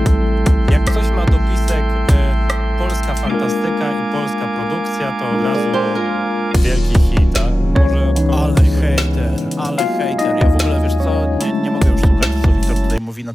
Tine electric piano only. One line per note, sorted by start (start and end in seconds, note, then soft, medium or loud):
0.00 2.83 G3 medium
0.00 2.84 A3 medium
0.00 2.85 C4 medium
0.00 2.86 E4 medium
0.00 2.87 A4 medium
3.26 5.27 G#3 medium
3.26 5.28 A#3 medium
3.26 5.29 D4 medium
3.32 5.30 F4 medium
3.32 5.31 A#4 medium
5.31 6.54 G#3 medium
5.31 6.54 A#3 medium
5.31 6.55 D4 soft
5.31 6.54 F4 medium
5.35 6.56 A#4 medium
6.54 8.13 F#3 medium
6.54 7.76 C#4 soft
6.54 8.13 F4 medium
7.75 9.75 C#4 medium
7.75 9.85 C#5 medium
8.17 9.34 E3 medium
8.17 9.34 B3 medium
8.17 9.35 D#4 medium
9.78 11.37 A#3 soft
9.78 11.37 B3 medium
9.78 10.17 F4 medium
9.78 11.37 F#4 medium
9.78 10.20 F5 loud
10.19 10.97 D#4 medium
10.19 11.02 D#5 loud
11.00 12.59 C#4 medium
11.00 12.58 C#5 medium
11.41 12.59 G#3 medium
11.41 12.59 A3 medium
11.41 12.59 E4 medium